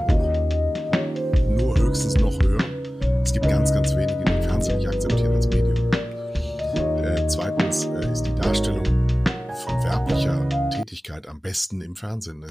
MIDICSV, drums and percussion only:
0, 0, Header, 1, 2, 480
1, 0, Start_track
1, 0, Tempo, 833333
1, 51, Time_signature, 4, 2, 24, 8
1, 6238, End_track
2, 0, Start_track
2, 0, Title_t, "Drums"
2, 50, Note_on_c, 9, 36, 100
2, 56, Note_on_c, 9, 42, 70
2, 108, Note_off_c, 9, 36, 0
2, 113, Note_off_c, 9, 42, 0
2, 198, Note_on_c, 9, 42, 33
2, 256, Note_off_c, 9, 42, 0
2, 292, Note_on_c, 9, 42, 65
2, 349, Note_off_c, 9, 42, 0
2, 433, Note_on_c, 9, 38, 32
2, 433, Note_on_c, 9, 42, 51
2, 491, Note_off_c, 9, 38, 0
2, 491, Note_off_c, 9, 42, 0
2, 537, Note_on_c, 9, 38, 105
2, 538, Note_on_c, 9, 42, 65
2, 542, Note_on_c, 9, 26, 81
2, 595, Note_off_c, 9, 38, 0
2, 595, Note_off_c, 9, 42, 0
2, 600, Note_off_c, 9, 26, 0
2, 669, Note_on_c, 9, 42, 36
2, 726, Note_off_c, 9, 42, 0
2, 769, Note_on_c, 9, 36, 85
2, 784, Note_on_c, 9, 42, 56
2, 826, Note_off_c, 9, 36, 0
2, 842, Note_off_c, 9, 42, 0
2, 917, Note_on_c, 9, 42, 47
2, 974, Note_off_c, 9, 42, 0
2, 1013, Note_on_c, 9, 36, 89
2, 1017, Note_on_c, 9, 42, 83
2, 1070, Note_off_c, 9, 36, 0
2, 1075, Note_off_c, 9, 42, 0
2, 1154, Note_on_c, 9, 42, 32
2, 1212, Note_off_c, 9, 42, 0
2, 1242, Note_on_c, 9, 36, 79
2, 1259, Note_on_c, 9, 42, 73
2, 1300, Note_off_c, 9, 36, 0
2, 1317, Note_off_c, 9, 42, 0
2, 1385, Note_on_c, 9, 36, 82
2, 1399, Note_on_c, 9, 42, 39
2, 1443, Note_off_c, 9, 36, 0
2, 1456, Note_off_c, 9, 42, 0
2, 1494, Note_on_c, 9, 38, 98
2, 1499, Note_on_c, 9, 26, 78
2, 1502, Note_on_c, 9, 42, 81
2, 1552, Note_off_c, 9, 38, 0
2, 1557, Note_off_c, 9, 26, 0
2, 1559, Note_off_c, 9, 42, 0
2, 1639, Note_on_c, 9, 42, 33
2, 1697, Note_off_c, 9, 42, 0
2, 1741, Note_on_c, 9, 42, 53
2, 1799, Note_off_c, 9, 42, 0
2, 1877, Note_on_c, 9, 42, 43
2, 1934, Note_off_c, 9, 42, 0
2, 1976, Note_on_c, 9, 42, 70
2, 2034, Note_off_c, 9, 42, 0
2, 2212, Note_on_c, 9, 42, 73
2, 2270, Note_off_c, 9, 42, 0
2, 2352, Note_on_c, 9, 42, 58
2, 2410, Note_off_c, 9, 42, 0
2, 2457, Note_on_c, 9, 38, 121
2, 2458, Note_on_c, 9, 42, 76
2, 2462, Note_on_c, 9, 26, 94
2, 2515, Note_off_c, 9, 38, 0
2, 2515, Note_off_c, 9, 42, 0
2, 2520, Note_off_c, 9, 26, 0
2, 2587, Note_on_c, 9, 42, 39
2, 2645, Note_off_c, 9, 42, 0
2, 2705, Note_on_c, 9, 42, 60
2, 2762, Note_off_c, 9, 42, 0
2, 2836, Note_on_c, 9, 42, 56
2, 2893, Note_off_c, 9, 42, 0
2, 2936, Note_on_c, 9, 42, 85
2, 2993, Note_off_c, 9, 42, 0
2, 3178, Note_on_c, 9, 42, 76
2, 3235, Note_off_c, 9, 42, 0
2, 3318, Note_on_c, 9, 42, 43
2, 3376, Note_off_c, 9, 42, 0
2, 3413, Note_on_c, 9, 38, 91
2, 3419, Note_on_c, 9, 26, 80
2, 3421, Note_on_c, 9, 42, 77
2, 3471, Note_off_c, 9, 38, 0
2, 3476, Note_off_c, 9, 26, 0
2, 3478, Note_off_c, 9, 42, 0
2, 3660, Note_on_c, 9, 42, 54
2, 3718, Note_off_c, 9, 42, 0
2, 3796, Note_on_c, 9, 42, 45
2, 3854, Note_off_c, 9, 42, 0
2, 3894, Note_on_c, 9, 42, 82
2, 3952, Note_off_c, 9, 42, 0
2, 4129, Note_on_c, 9, 42, 67
2, 4187, Note_off_c, 9, 42, 0
2, 4270, Note_on_c, 9, 42, 54
2, 4327, Note_off_c, 9, 42, 0
2, 4375, Note_on_c, 9, 38, 115
2, 4376, Note_on_c, 9, 42, 72
2, 4380, Note_on_c, 9, 26, 92
2, 4433, Note_off_c, 9, 38, 0
2, 4433, Note_off_c, 9, 42, 0
2, 4438, Note_off_c, 9, 26, 0
2, 4504, Note_on_c, 9, 42, 38
2, 4562, Note_off_c, 9, 42, 0
2, 4621, Note_on_c, 9, 42, 60
2, 4678, Note_off_c, 9, 42, 0
2, 4753, Note_on_c, 9, 42, 51
2, 4811, Note_off_c, 9, 42, 0
2, 4855, Note_on_c, 9, 42, 91
2, 4912, Note_off_c, 9, 42, 0
2, 5097, Note_on_c, 9, 42, 73
2, 5155, Note_off_c, 9, 42, 0
2, 5236, Note_on_c, 9, 42, 47
2, 5293, Note_off_c, 9, 42, 0
2, 5334, Note_on_c, 9, 38, 93
2, 5339, Note_on_c, 9, 26, 84
2, 5341, Note_on_c, 9, 42, 88
2, 5391, Note_off_c, 9, 38, 0
2, 5397, Note_off_c, 9, 26, 0
2, 5399, Note_off_c, 9, 42, 0
2, 5581, Note_on_c, 9, 42, 58
2, 5639, Note_off_c, 9, 42, 0
2, 5715, Note_on_c, 9, 42, 43
2, 5773, Note_off_c, 9, 42, 0
2, 5815, Note_on_c, 9, 42, 78
2, 5873, Note_off_c, 9, 42, 0
2, 6052, Note_on_c, 9, 42, 70
2, 6110, Note_off_c, 9, 42, 0
2, 6191, Note_on_c, 9, 42, 48
2, 6238, Note_off_c, 9, 42, 0
2, 6238, End_track
0, 0, End_of_file